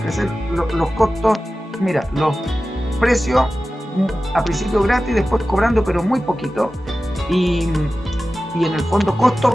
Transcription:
Already playing: A2 A3 D4 G#5 C#6
0.08 E3 A3 C#4, kick
0.12 G#4, cabasa
0.28 cabasa
0.40 A1
0.56 kick, cabasa
0.69 E4, cross-stick, cabasa
0.86 cabasa
0.99 A1, kick
1.14 A1, cabasa
1.29 cabasa
1.45 cabasa
1.74 cross-stick, cabasa
1.88 cabasa
2.03 E1, kick, cabasa
2.16 E3 A3 C#4 E4 G#4
2.33 cabasa
2.43 B1 D3 A3 B3 B4 F#5 D6, kick, cabasa
2.48 F#4
2.63 cabasa
2.75 B1
2.92 cabasa
3.05 cross-stick, cabasa
3.21 cabasa
3.34 B1 G#4, kick
3.50 B1, cabasa
3.65 cabasa
3.80 cabasa
4.08 F#1, cross-stick, cabasa
4.23 A4, cabasa
4.38 F#1, cabasa
4.51 D3 A3 B3 F#4
4.68 cabasa
4.80 D3 A3 B3 B5, kick, cabasa
4.85 F#4
4.97 cabasa
5.11 B1
5.27 kick, cabasa
5.40 cross-stick, cabasa
5.56 cabasa
5.70 B1, kick
5.85 B1, cabasa
5.99 cabasa
6.15 cabasa
6.44 cross-stick, cabasa
6.58 cabasa
6.74 kick, cabasa
6.87 B1 D3 A3 B3 F#4 D5
7.03 B1, cabasa
7.15 A1 E3 A3 C#4 C#5 G#5 C#6, kick, open hi-hat, cabasa
7.20 G#4
7.32 muted conga, cabasa, low woodblock
7.46 A1, high conga
7.61 open hi-hat, cabasa
7.75 cross-stick, open hi-hat, muted conga, cabasa, low woodblock
7.91 cabasa
8.05 A1 B4, kick
8.19 A1, open hi-hat, high conga, cabasa, low woodblock
8.34 A4, open hi-hat, muted conga, cabasa
8.50 cabasa
8.63 G#4, low woodblock
8.79 E2, cross-stick, open hi-hat, muted conga, cabasa
8.93 open hi-hat, cabasa
9.08 A2, high conga, cabasa, low woodblock
9.21 E3 A3 C#4 F#4 G#4
9.37 open hi-hat, muted conga, low conga, cabasa

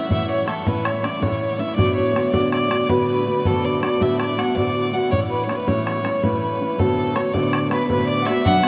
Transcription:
Already playing: E5
0.10 A2 E3 A3 C#4 E4 E5, bodhran
0.31 C#5
0.47 E3 A3 C#4 E4 A4, bodhran
0.66 A2 E3 A3 C#4 E4 B4, bodhran
0.85 C#5, bodhran
1.03 E3 A3 C#4 E4 D5, bodhran
1.21 A2 E3 A3 C#4 E4 C#5, bodhran
1.32 bodhran
1.58 E3 A3 C#4 E4 E5
1.76 D2 A2 D3 A3 B3 F#4 D5, bodhran
1.96 C#5, bodhran
2.14 D3 A3 B3 F#4, bodhran
2.33 D2 A2 D3 A3 B3 F#4 D5, bodhran
2.52 D5, bodhran
2.70 D3 A3 B3 F#4, bodhran
2.88 D2 A2 D3 A3 B3 F#4 B4, bodhran
2.99 bodhran
3.08 B4
3.25 D3 A3 B3 F#4
3.44 D2 A2 D3 A3 B3 F#4 A4, bodhran
3.64 D5, bodhran
3.80 D3 A3 B3 F#4 D5, bodhran
4.00 D2 A2 D3 A3 B3 F#4 E5, bodhran
4.20 D5, bodhran
4.37 D3 A3 B3 F#4 F#5, bodhran
4.55 D2 A2 D3 A3 B3 F#4 D5, bodhran
4.66 bodhran
4.92 D3 A3 B3 F#4 F#5
5.11 A2 E3 A3 C#4 E4 C#5, bodhran
5.31 B4, bodhran
5.44 C#5
5.49 E3 A3 C#4 E4, bodhran
5.55 B4
5.67 A2 E3 A3 C#4 E4 C#5, bodhran
5.86 C#5, bodhran
6.04 E3 A3 C#4 E4, bodhran
6.19 A2 C#5
6.23 E3 A3 C#4 E4 B4, bodhran
6.33 bodhran
6.41 B4
6.60 E3 A3 C#4 E4
6.78 D2 A2 D3 A3 B3 F#4 A4, bodhran
6.97 bodhran
7.16 D3 A3 B3 F#4 C#5, bodhran
7.34 D2 A2 D3 A3 B3 F#4 D5, bodhran
7.53 bodhran
7.70 D3 A3 B3 F#4 B4, bodhran
7.88 D2 A2 D3 A3 B3 F#4 B4, bodhran
7.99 bodhran
8.08 D5
8.22 D3 E5 F#5
8.27 A3 B3 F#4 E5, bodhran
8.45 B2 F#3 B3 C#4 D4 F#5, bodhran
8.63 F#3 B3, bodhran

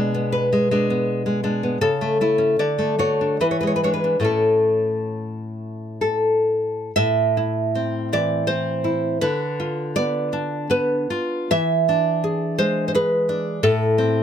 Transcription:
Already playing: B2 G#3 D4 D5
0.14 B3
0.32 B4
0.53 G#3
0.71 G#3 D4
0.90 B3
1.26 G#3
1.44 G#3 D4
1.63 B3
1.81 C#3 A4
2.01 A3
2.21 A3 E4
2.38 C#4
2.59 D3 D5
2.79 A3
2.99 A3 F#4 C#5
3.21 D4
3.41 E3 B4
3.51 C#5
3.61 G#3 B4
3.67 C#5
3.76 B4
3.84 G#3 D4 C#5
3.94 B4
4.04 D4
4.20 A2 A3 C#4
4.24 A4
6.01 A4
6.96 A2 E5
7.37 E4
7.75 C4
8.13 E3 D5
8.47 C4 C5
8.84 E4
9.21 D3 B4
9.60 F4
9.96 B3 D5
10.33 D4
10.70 B3 B4
11.10 F4
11.51 E3 E5
11.89 D4
12.24 G#4
12.58 G#3 C5
12.88 C5
12.95 G#4 B4
13.29 D4
13.63 A2 A4
13.98 C4

